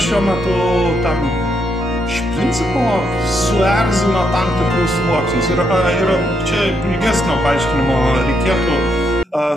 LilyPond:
<<
  \new Staff \with { instrumentName = "Pipe organ" } { \time 3/4 \key bes \minor \tempo 4 = 78 << { <f' bes' des''>4 c''8 <des' f' bes'>4 r8 | <ees' ges' c''>4. f''8 <bes' c'' ees''>4 | <f' a' c''>4 bes'8 <ees' f' a'>4 r8 | <des' f' bes'>4. ees''8 <f' bes' des''>4 | } \\ { bes,16 bes16 f'16 ges'16 f'16 bes16 r16 bes16 f'16 ees'16 f'16 bes16 | bes,16 ges16 c'16 des'16 c'16 ges16 ees'16 c'16 ges16 f16 c'16 ges16 | a,16 f16 c'16 des'16 c'16 f16 r16 c'16 f16 ees16 c'16 f16 | bes,16 f16 des'16 ees'16 des'16 f16 des'16 f16 des'16 c'16 des'16 f16 | } >> }
  \new Staff \with { instrumentName = "Pipe organ" } { \clef bass \time 3/4 \key bes \minor bes,,2. | bes,,2. | a,,2. | bes,,2. | }
>>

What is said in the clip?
šiuo metu tam iš principo suerzino tam tikrus sluoksnius. Ir, ir čia ilgesnio paaiškinimo reikėtų uh,